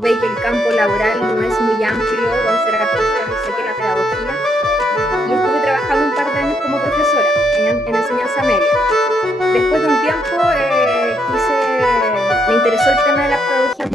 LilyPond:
\new Staff \with { instrumentName = "Accordion" } { \time 6/8 \key d \major \tempo 4. = 122 a'8 b'8 cis''8 d''8 d''8 b'8 | a'8 fis'8 fis'8 a'4 b'8 | a'8 b'8 cis''8 e''8 e''8 cis''16. b'32 | a'8 b'8 cis''8 b'4 a'8 |
a'8 b'16. b'32 cis''8 d''8 d''8 b'8 | a'8 fis'8 fis'8 a'4 b'8 | a'8 b'8 cis''8 e''8 e''8 cis''8 | d''2~ d''8 r8 |
a'16. cis''32 b'8 cis''8 d''8 d''8 b'8 | a'8 a'8 fis'8 fis'4 a'8 | a'8 b'8 cis''8 e''8 cis''8 d''8 | e''8 cis''8 b'8 a'4. |
b'8 cis''8 d''8 fis''8 d''8 e''8 | fis''8 d''8 cis''8 b'4. | }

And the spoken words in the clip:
ve que el campo laboral no es muy amplio con ser artista, que la pedagogía. Y estuve trabajando un par de años como profesora en enseñanza media después de un tiempo eh, quise, me interesó el tema de la pedagogía